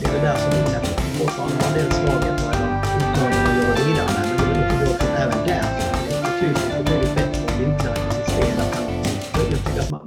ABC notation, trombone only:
X:1
M:4/4
L:1/16
Q:1/4=97
K:Ddor
V:1 name="Trombone"
D6 z2 F8 | G4 G4 A2 F6 | D2 D C C3 D F2 F D D2 C D- | D12 z4 |]